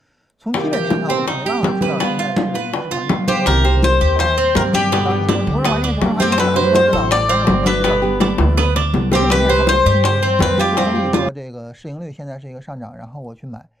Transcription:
0.53 C3 D#3 A#3 C4 G4, high bongo, high conga
0.73 G4, high conga
0.90 high bongo, high conga
1.08 D#3 A#3 C4 G4, high conga
1.26 D#4, muted nylon-string guitar stroke, high bongo, high conga
1.45 A#3 C4 G4, high conga
1.63 high bongo, low bongo, high conga
1.81 D#3 A#3 C4 G4 B4, high conga
1.99 G3 B3 F4, high bongo, high conga
2.18 F4, high bongo, high conga
2.36 high bongo, high conga
2.54 B3 F4 B4, high bongo, high conga
2.73 muted nylon-string guitar stroke, high bongo, high conga
2.91 B3 F4, high bongo, high conga
3.09 high bongo, low bongo, high conga
3.28 B3 F4 G4 C5, high conga
3.46 C2 C3 D#3 A#3 C4 G4 A#4, high bongo
3.64 D#3 A#3 C4 G4 C5, high conga
3.82 D#3 A#3 C4 G4 C5, high bongo, high conga
4.01 D#2 G4, high conga
4.18 C5, muted nylon-string guitar stroke, high bongo, high conga
4.37 C4, high conga
4.55 G2 D#3 A#3 C4 G4 A#4, high bongo, low bongo, high conga
4.73 D#3 A#3 C4 D4 G4, high conga
4.92 B2 D3 G3 B3 G4, high bongo
5.10 D3 G3 B3 G4, high bongo, high conga
5.28 D3 G3 B3 D4 G4, high bongo, high conga
5.47 D2, high bongo, high conga
5.65 B3, muted nylon-string guitar stroke, high bongo, high conga
5.83 D4, high bongo, high conga
6.01 F#2 D3 G3 B3 G4, high bongo, low bongo, high conga
6.18 D3 G3 B3 C4 G4, high conga
6.32 C5
6.38 C3 F#3 A3 D4 F#4 A4 B4, high bongo
6.56 F#3 A3 D4 F#4 C5, high conga
6.75 F#3 A3 D4 F#4 C5, high bongo, high conga
6.93 A1 A4, high conga
7.11 D5, muted nylon-string guitar stroke, high bongo, high conga
7.29 C4, high conga
7.47 G1 F#3 A3 D4 F#4, high bongo, low bongo, high conga
7.65 F#3 A3 D4 F#4 B4, high conga
7.84 B2 D3 G3 B3 G4, high bongo, high conga
8.02 D3 G3 B3 G4, high bongo, high conga
8.20 D3 G3 B3 D4 G4, high bongo, high conga
8.38 D2, high bongo, high conga
8.57 B3, muted nylon-string guitar stroke, low bongo, high conga
8.76 D4, low bongo, high conga
8.93 C2 D3 G3 B3 G4, low bongo, high conga
9.12 D3 G3 B3 C4 G4, low bongo, high conga
9.30 C3 D#3 G3 C4 G4 B4, high bongo, high conga
9.48 D#3 G3 C4 G4 C5, high conga
9.66 D#3 G3 C4 G4 C5, high bongo, high conga
9.85 G2 G4, high conga
10.03 C5, muted nylon-string guitar stroke, high bongo, high conga
10.21 C4, high conga
10.39 F2 D#3 G3 C4 G4 B4, high bongo, low bongo, high conga
10.58 D#3 G3 C4 F4 G4, high conga
10.76 F3 G3 C4 F4, high bongo, high conga
10.94 G3 C4 F4, high bongo, high conga
11.13 F3 G3 C4 F4, high bongo, high conga

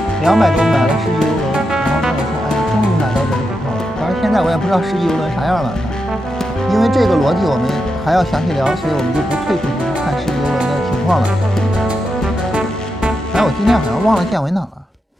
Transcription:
Already playing: G3 G4 G5
0.08 G2, high bongo, high conga, short guiro, maracas
0.24 A3 E4 A4 A5, high bongo, high conga, long guiro, maracas
0.40 E4 E5 E6, high bongo, high conga, maracas
0.56 A2 A3 E4 A4 A5, high bongo, low bongo, high conga, short guiro, maracas
0.72 G3 G4 G5, high bongo, high conga, short guiro, maracas
0.89 A3, high bongo, high conga, long guiro, maracas
1.05 A3 A4 A5, high conga, maracas
1.21 high bongo, high conga, short guiro, maracas
1.37 E2 G3 G4 G5, high conga, short guiro, maracas
1.54 C#4, high bongo, high conga, long guiro, maracas
1.69 C#4 E4 E5 E6, high conga, maracas
1.86 D2, high bongo, low bongo, high conga, short guiro, maracas
2.02 B3 C4 C5 C6, high conga, short guiro, maracas
2.18 F#3 A3 F#4 F#5, high bongo, high conga, long guiro, maracas
2.35 high conga, maracas
2.51 A3 A4 A5, high bongo, high conga, short guiro, maracas
2.67 A1, high bongo, high conga, short guiro, maracas
2.83 C4 C5 C6, high bongo, high conga, long guiro, maracas
2.99 F#4 F#5 F#6, high bongo, high conga, maracas
3.15 G1 C4 C5 C6, low bongo, high conga, short guiro, maracas
3.32 B3 B4 B5, low bongo, high conga, short guiro, maracas
3.48 G3, high conga, long guiro
3.64 A3 B3 B4 D5, high conga
3.80 high conga, short guiro
3.95 D2 F#3 B3 F#4 F#5, short guiro
4.12 high conga, long guiro
4.28 B3 B4 D5, high conga
4.44 G1, high conga, short guiro
4.60 G3 G4 G5, high conga, short guiro
4.77 G3 G4 G5, high conga, long guiro
4.94 high conga
5.09 G3 G4 G5, high conga, short guiro
5.25 B1 B3 B4 D5, high conga, short guiro
5.43 high conga, long guiro
5.58 B1 B3 B4 D5, high conga
5.75 C2, high conga, short guiro
5.90 G3 G4 G5, high conga, short guiro
6.08 A3, high conga, long guiro
6.24 B2 B3 B4 E5, high conga
6.41 high conga, short guiro
6.55 G2 G3 C4 G4 G5, short guiro
6.73 high conga, long guiro
6.88 C4 B4 C5, high conga
7.04 D2, high conga, short guiro
7.20 F#3 A3 F#4 F#5, high conga, short guiro
7.37 F#3 F#4 F#5, high conga, long guiro
7.53 high conga
7.69 F#3 F#4 F#5, high conga, short guiro
7.85 D2 A3 A4 C5, high conga, short guiro
8.02 high conga, long guiro
8.17 A1 A3 A4 C5, high conga
8.33 G1, high conga, short guiro
8.50 G3 G4 G5, high conga, short guiro
8.66 F#4, high bongo, high conga, long guiro, maracas
8.82 B3 E4 B4 D5, high bongo, high conga, maracas
8.98 high bongo, high conga, short guiro, maracas
9.14 D2 G3 F#4 G4 G5, high bongo, short guiro, maracas
9.30 D4, high bongo, high conga, long guiro, maracas
9.46 B3 D4 B4 D5, high bongo, high conga, maracas
9.63 B1 D4, high bongo, low bongo, high conga, short guiro, maracas
9.80 F#3 E4 F#4 F#5, high conga, short guiro, maracas
9.95 F#3 D4 F#4 F#5, high bongo, high conga, long guiro, maracas
10.11 B3, high bongo, high conga, maracas
10.28 F#3 B3 F#4 F#5, high bongo, high conga, short guiro, maracas
10.44 F#2 A3 A4 B4, high bongo, high conga, short guiro, maracas
10.60 high bongo, high conga, long guiro, maracas
10.76 F#2 A3 A4 B4, high bongo, high conga, maracas
10.92 G2, high bongo, low bongo, high conga, short guiro, maracas
11.09 F#3 F#4 F#5, high conga, short guiro, maracas
11.25 G3, high bongo, high conga, long guiro, maracas
11.41 A3 B3 B4 D5, high bongo, high conga, maracas
11.49 G3
11.57 A3, high bongo, high conga, short guiro, maracas
11.72 D2 F#3 A3 F#4 F#5, high bongo, short guiro, maracas
11.89 high bongo, high conga, long guiro, maracas
12.05 B3 B4 D5, high bongo, high conga, maracas
12.22 D2 G3, high bongo, low bongo, high conga, short guiro, maracas
12.37 F#3 F#4 F#5, high conga, short guiro, maracas
12.53 D2 A3 D4 F#4 A4, low bongo, high conga, long guiro, maracas
13.02 D2 A3 D4 F#4 A4, low bongo, high conga, long guiro, maracas
13.34 D2 A3 D4 F#4 A4, low bongo, high conga, long guiro, maracas
13.66 D2 A3 D4 F#4 A4, low bongo, high conga, long guiro, maracas
13.83 A3, cowbell, high conga, long guiro, maracas
14.00 A3 C4 C5 C6, high conga, maracas
14.16 cowbell, high conga, short guiro, maracas

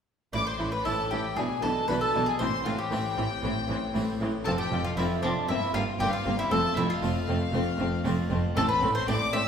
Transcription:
0.33 A1 A2 E3 E4 D5 D6
0.47 C5 C6
0.59 A1 A2 E3 E4
0.72 B4 B5
0.85 A1 A2 E3 C4 E4 A4 A5
1.11 A1 A2 E3 E4 G4 G5
1.36 B1 B2 E3 D4 G#4 G#5
1.62 B1 B2 E3 D4 A4 A5
1.88 B1 B2 E3 D4 E4 B4 B5
2.01 A4 A5
2.15 B1 B2 E3 D4
2.26 G#4 G#5
2.39 A1 A2 E3 C4 C5 C6
2.66 A1 A2 E3 C4 F4 F5
2.78 G4 G5
2.92 A1 A2 E3 A3 C4 E4
3.17 A1 A2 E3 C4
3.43 A1 A2 E3 C4
3.69 A1 A2 E3 C4
3.95 A1 A2 E3 A3 C4 E4
4.20 A1 A2 E3 C4
4.45 F1 F2 F3 C4 A4 A5
4.58 G4 G5
4.72 F1 F2 F3 C4
4.84 F4 F5
4.97 F1 F2 F3 C4 E4 F4 E5
5.23 F1 F2 F3 C4 D4 D5
5.48 G1 G2 A#3 C4 E4 E5
5.74 G1 G2 A#3 C4 F4 F5
5.99 G1 G2 A#3 C4 G4 G5
6.12 F4 F5
6.25 G1 G2 A#3 C4
6.39 E4 E5
6.51 F1 F2 A3 C4 A4 A5
6.76 F1 F2 A3 C4 E4 E5
6.90 F4 F5
7.02 F1 F2 A3 C4 F4
7.28 F1 F2 A3 C4
7.54 F1 F2 A3 C4
7.79 F1 F2 A3 C4
8.05 F1 F2 A3 C4 F4
8.30 F1 F2 A3 C4
8.56 A1 A2 A3 C4 A4 A5
8.69 B4 B5
8.82 A1 A2 A3 C4
8.95 C5 C6
9.08 A1 A2 A3 C4 E4 D5 D6
9.33 A1 A2 A3 C4 E5 E6

